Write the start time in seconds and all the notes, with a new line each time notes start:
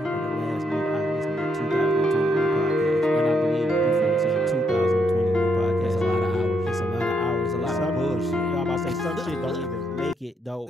Already playing: D#4 G4
0.04 D#3 D#4 F4
0.70 D#4 G4
1.37 F4
1.71 F4 G4
2.04 G4
2.36 F4
2.70 A#4
3.03 D#4
3.69 F4 C5
4.02 F4
4.36 G4
4.68 F#2 F#4 A#4
5.35 F4
6.01 F#4
6.34 F#4
6.66 G#4
7.00 F2 F4 G#4
7.66 D#4
7.99 F4
8.33 F4
8.65 F4
8.99 G#4
9.32 F2 C4 G#4
9.91 F#4
9.98 F4 G4